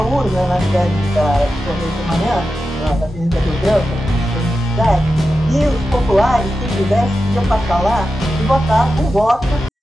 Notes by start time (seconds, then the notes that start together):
Already playing: C1 C2 C3
0.27 open hi-hat
0.59 G1 G2 G3, snare, open hi-hat
1.03 open hi-hat
1.34 C1 C2 C3, kick, open hi-hat
1.80 open hi-hat
2.10 D#1 D#2 D#3, snare, open hi-hat
2.55 open hi-hat
2.87 kick, open hi-hat
3.31 C1 C2 C3, kick, open hi-hat
3.63 snare, open hi-hat
4.08 A#1 A#2 A#3, kick, open hi-hat
4.26 snare
4.40 open hi-hat
4.84 D#1 D#2 D#3, kick, open hi-hat
5.16 snare, open hi-hat
5.61 C1 C2 C3, kick, open hi-hat
5.92 kick, open hi-hat
6.38 open hi-hat
6.68 G1 G2 G3, snare, open hi-hat
7.13 open hi-hat
7.30 snare
7.44 C1 C2 C3, kick, open hi-hat
7.88 open hi-hat
8.20 D#1 D#2 D#3, snare, open hi-hat
8.67 open hi-hat
8.97 kick, open hi-hat
9.42 C1 C2 C3, kick, snare, open hi-hat